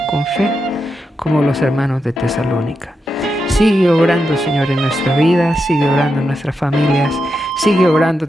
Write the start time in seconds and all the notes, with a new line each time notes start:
Already playing: F5
0.36 F2 D#3 A3 C4
0.50 F2 D#3 A3 C4
1.27 C3 G3 A#3 E4
1.41 C3 G3 A#3 E4
2.17 C3 G3 A#3 E4
2.32 C3 G3 A#3 E4
3.07 A#2 F3 G#3 D4
3.22 A#2 F3 G#3 D4 G#4
3.39 F4
3.56 G#4
3.70 F4
3.85 C5
3.99 A#2 F3 G#3 D4 G#4
4.13 A#2 F3 G#3 D4 C5
4.32 G#4
4.46 F5
4.61 C5
4.77 D#5
4.91 F2 D#3 A3 C4 C5
5.05 F2 D#3 A3 C4 F5
5.22 A5
5.81 F2 D#3 A3 C4
5.96 F2 D#3 A3 C4
6.73 C3 G3 A#3 E4 C5
6.87 C3 G3 A#3 E4 G#5
7.05 C6
7.34 C6
7.63 C3 G3 A#3 E4
7.78 C3 G3 A#3 E4